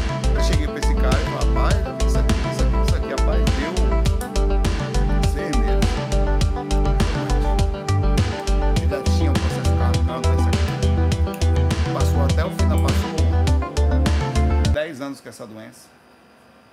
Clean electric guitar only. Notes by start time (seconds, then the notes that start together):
0.09 E4
0.24 C4
0.38 E4
0.53 A3
0.68 A3
0.82 A4
0.97 A3
1.12 C4
1.27 E4
1.41 A3
1.56 E4
1.71 A3
1.86 C4
2.00 A3
2.15 A3
2.30 A3
2.44 E4
2.59 C4
2.73 E4
2.88 A3
3.03 A3
3.18 A4
3.32 A3
3.47 C4
3.62 E4
3.77 A3
3.92 E4
4.06 G3
4.21 B3
4.36 G3
4.50 G3
4.65 G3
4.80 D4
4.94 B3
5.09 D4
5.24 G3
5.39 G3
5.53 G4
5.68 G3
5.83 B3
5.97 D4
6.12 G3
6.27 D4
6.41 G3
6.56 B3
6.71 G3
6.85 G3
7.00 G3
7.15 D4
7.30 B3
7.44 D4
7.59 G3
7.74 G3
7.88 G4
8.03 G3
8.18 B3
8.32 D4
8.47 G3
8.62 D4
8.77 E3
8.91 G3
9.06 E3
9.21 E3
9.36 E3
9.50 B3
9.65 G3
9.80 B3
9.95 E3
10.09 E3
10.24 E4
10.39 E3
10.53 G3
10.68 B3
10.83 E3
10.98 B3
11.12 E3
11.27 G3
11.42 E3
11.56 E3
11.71 E3
11.86 B3
12.00 G3
12.15 B3
12.30 E3
12.45 E3
12.59 E4
12.74 E3
12.89 G3
13.03 B3
13.18 E3
13.33 B3
13.47 D4
13.62 F4
13.77 D4
13.91 D4
14.06 D4
14.21 A4
14.36 F4
14.50 A4
14.65 D4